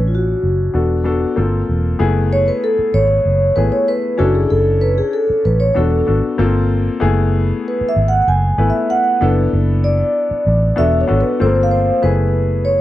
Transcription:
Already playing: A1 C#4 D4 E4 A4
0.08 F4
0.15 F#4
0.43 F#1
0.74 E1 B3 D4 F#4 A4
1.04 B3 D4 F#4 A4
1.36 G1 A#3 C4 F4 A4
1.69 E1
1.99 F#1 A3 B3 E4 G#4
2.33 C#5
2.48 B4
2.64 A4
2.79 muted fingered electric bass stroke
2.94 G#1 C#5
3.25 F#1
3.56 G#1 A3 B3 E4 G#4 B4
3.72 C#5
3.88 B4
4.18 F#1 C#4 D4 E4 F#4 A4
4.35 G#4
4.50 F#1 A4
4.81 B4
4.98 G#4
5.13 A4
5.30 muted fingered electric bass stroke
5.45 A1 B4
5.60 C#5
5.74 E1 B3 D4 F#4 A4
6.07 G#1 B3 D4 F#4 A4
6.38 G1 A#3 C4 F4 A4
7.00 F#1 A3 B3 E4 G#4
7.68 B4
7.81 muted fingered electric bass stroke
7.89 E5
7.96 G#1
8.08 F#5
8.28 F#1 G#5
8.58 G#1 A3 B3 E4 B4
8.70 E5
8.90 F#5
9.21 F#1 B3 D4 E4 A4 B4
9.53 F#1
9.84 D5
10.31 muted fingered electric bass stroke
10.47 A1
10.76 E1 B3 D4 F#4 A4 E5
11.01 C#5
11.08 G#1 B3 D4 F#4 A4
11.21 B4
11.39 G1 A3 C4 F4 A4 C5
11.46 A#3
11.63 F5
11.71 C5
12.02 F#1 A3 B3 E4 G#4 B4
12.65 C#5

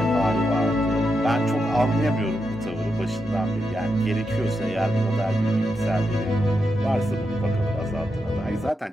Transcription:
Already playing: A1 A2 E4 A4 E5 A5
0.00 E3 A3 B3 C#4 B4 E5
0.18 A1 A2 C#4 E4 C#5
0.28 E3
0.35 A3 C#4 E5
0.46 E4
0.53 C#4 E4 A4 C#5
0.63 E4
0.71 A1 A2 A3 C#4 E5 A5
0.80 A5
0.88 C#4 E4 C#5
0.98 A5
1.05 A3 C#4 E5 B5
1.15 A5
1.22 A1 A2 C#4 E4 C#5 E5 A5
1.32 A4
1.39 A3 C#4 E4 E5
1.49 A3
1.56 E3 C#4 E4 C#5 G#5
1.66 A3
1.73 A1 A2 E3 A3 C#4 E5 A5
1.83 A3
1.91 E3 C#4 E4 C#5
2.00 A3
2.06 A2 E3 A3 C#4 E5 A5
2.11 C#4
2.16 A3 E4
2.21 A1 B4
2.25 A2 B3 E4 C#5
2.41 B3 E4 C#5
2.58 B3 E4 C#5
2.75 A1 A2 B3 E4 C#5
2.91 B3 E4 C#5
3.08 B3 E4 C#5
3.24 A1 A2 B3 E4 C#5
3.42 B3 E4 C#5
3.58 B3 E4 C#5
3.75 A1 A2 B3 E4 C#5
3.92 B3 E4 C#5
4.06 E4 C#5
4.11 B3
4.22 E4 C#5
4.26 A1 A2 B3
4.40 B3 E4 C#5
4.57 B3 E4 C#5
4.75 A1 A2 B3 E4 C#5
4.92 B3 E4 C#5
5.08 B3 E4 C#5
5.25 A1 A2 B3 E4 C#5
5.42 B3 E4 C#5
5.59 B3 E4 C#5
5.76 A1 A2 B3 E4 C#5
5.92 B3 E4 C#5
6.08 G#2 B3 E4 C#5
6.13 B3
6.18 E4
6.22 B3 E4 B4
6.27 G#1 E2 G#2 B4
6.34 E2
6.41 E2 B3 E4 B4
6.49 E2
6.56 E2 B3
6.60 E2 E4 B4
6.70 E2
6.76 G#1 E2 G#2 B3 E4 B4
6.85 E2
6.92 E2 B3 E4 B4
7.01 E2
7.08 E2 B3 E4 B4
7.16 E2
7.23 G#1 E2 G#2 B3 E4 B4
7.30 E2
7.38 E2
7.43 E2 B3 E4 B4
7.54 E2
7.58 E2 B3 E4 B4
7.68 E2
7.76 G#1 E2 G#2 B3 E4 B4
7.83 E2
7.90 E2 B3 B4
7.95 E2 E4
8.06 E2
8.10 E2 B3 E4 B4
8.20 E2
8.26 G#1 E2 G#2 B3 E4 B4
8.36 E2
8.43 E2 B3 E4 B4
8.51 E2
8.58 E2 B3
8.62 E4 B4

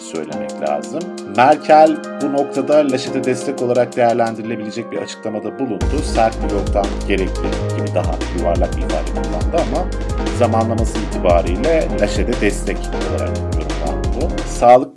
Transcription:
Already playing: G3 G#3 A#3 C4 E4 G4 A#4 C5
0.15 closed hi-hat, shaker
0.24 shaker
0.30 G#3 D#4 F4 D#5 G5, closed hi-hat
0.34 C5
0.49 closed hi-hat, shaker
0.58 shaker
0.67 C5, closed hi-hat
0.84 closed hi-hat, shaker
1.01 G4, closed hi-hat
1.18 closed hi-hat, shaker
1.35 closed hi-hat, shaker
1.52 closed hi-hat, shaker
1.61 shaker
1.69 C5, closed hi-hat
1.87 G4, closed hi-hat, shaker
1.95 shaker
2.04 D#5, closed hi-hat
2.21 G#4, closed hi-hat, shaker
2.38 closed hi-hat
2.55 F4, closed hi-hat, shaker
2.72 G#4, closed hi-hat, shaker
2.89 closed hi-hat, shaker
2.98 shaker
3.05 G3 C#4 D#4 F4 C5, closed hi-hat
3.24 closed hi-hat, shaker
3.32 shaker
3.41 C5, closed hi-hat
3.58 closed hi-hat, shaker
3.75 G4, closed hi-hat
3.92 closed hi-hat, shaker
4.10 closed hi-hat, shaker
4.27 closed hi-hat, shaker
4.35 shaker
4.44 C5
4.61 G4
4.78 C#5
4.95 A#4
5.30 F4
5.47 G4
5.80 G#1 G#3 C4 D#4 G4 A#4, kick, closed hi-hat, crash, sub drop
5.90 snare, closed hi-hat
5.98 kick, closed hi-hat, shaker
6.06 G#3 C4 D#4 G4 A#4, closed hi-hat
6.15 C5, snare, closed hi-hat
6.24 closed hi-hat
6.32 closed hi-hat, shaker
6.39 G#3 C4 D#4 G5, closed hi-hat
6.43 A#4
6.49 G#4, closed hi-hat, open hi-hat
6.58 snare
6.67 D#1, kick, closed hi-hat, shaker
6.84 G#1, snare, closed hi-hat, shaker
6.92 snare
7.01 closed hi-hat, shaker
7.18 G#1 C5, closed hi-hat
7.27 snare
7.35 G#4, closed hi-hat, shaker
7.43 G#1 G#3 C4 D#4 A#4 G5, snare
7.52 D#5, snare, closed hi-hat
7.61 G#2
7.69 A#4, closed hi-hat, shaker
7.77 G#3 C4 D#4 G4 A#4, closed hi-hat
7.87 closed hi-hat
8.04 A#1 G4, kick, closed hi-hat, shaker
8.13 snare, closed hi-hat
8.21 A#4, snare, closed hi-hat, shaker
8.36 G#3 C4 E4 G4 C5, closed hi-hat, shaker
8.55 G1 E4 G4 G#4, kick, closed hi-hat
8.64 snare, closed hi-hat
8.72 kick, closed hi-hat, shaker
8.80 G#3 C4 E4 G4 A#4, closed hi-hat
8.90 C5, snare, closed hi-hat
8.98 closed hi-hat
9.07 closed hi-hat, shaker
9.13 G#3 C4 E4 G5, closed hi-hat
9.17 A#4
9.24 G#4, closed hi-hat, open hi-hat
9.32 snare
9.41 G1, kick, closed hi-hat, shaker
9.58 G1, snare, closed hi-hat, shaker
9.67 snare
9.75 closed hi-hat, shaker
9.92 G1 C5, closed hi-hat
10.01 snare
10.09 G#4, kick, closed hi-hat, shaker
10.17 G1 G#3 C4 E4 A#4 G5, snare
10.26 E5, snare, closed hi-hat
10.35 G2
10.44 A#4, closed hi-hat, shaker
10.52 G#3 C4 E4 G4 A#4, closed hi-hat
10.61 closed hi-hat
10.78 G1 G4, kick, closed hi-hat, shaker
10.87 snare, closed hi-hat
10.95 A#4, snare, closed hi-hat, shaker
11.11 G#3 D#4 F4 G4 D#5, closed hi-hat, shaker
11.30 F1 D#4 F4, kick, closed hi-hat
11.38 snare, closed hi-hat
11.47 kick, closed hi-hat, shaker
11.55 G#3 D#4 F4 G4 C5, closed hi-hat
11.64 C5, snare, closed hi-hat
11.73 closed hi-hat
11.81 closed hi-hat, shaker
11.88 G#3 D#4 F4 G4, closed hi-hat
11.92 C5
11.98 G4, closed hi-hat, open hi-hat
12.07 snare
12.15 D#1, kick, closed hi-hat, shaker
12.33 F1, snare, closed hi-hat, shaker
12.41 snare
12.50 closed hi-hat, shaker
12.67 F1 F4, closed hi-hat
12.76 snare
12.84 G4, closed hi-hat, shaker
12.92 F1 G#3 D#4 F4 G4 A#4, snare
13.01 D#5, snare, closed hi-hat
13.10 F2
13.18 G#4, closed hi-hat, shaker
13.26 G#3 D#4 F4 G4 C5, closed hi-hat
13.35 closed hi-hat
13.52 G1 F4, kick, closed hi-hat, shaker
13.61 snare, closed hi-hat
13.70 G#4, snare, closed hi-hat, shaker
13.85 G3 C#4 D#4 F4, closed hi-hat, shaker
13.89 C#5
14.04 D#1 F3 C#4 F4 G4, kick, closed hi-hat
14.12 snare, closed hi-hat
14.21 kick, closed hi-hat, shaker
14.29 G3 C#4 D#4 F4 C5, closed hi-hat
14.38 C5, snare, closed hi-hat
14.47 closed hi-hat
14.55 closed hi-hat, shaker

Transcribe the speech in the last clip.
söylemek lazım. Merkel bu noktada Laşet'e destek olarak değerlendirilebilecek bir açıklamada bulundu. Sert bir lockdown gerekli gibi daha yuvarlak bir ifade kullandı ama zamanlaması itibariyle Laşet'e destek olarak yorumlandı bu. Sağlık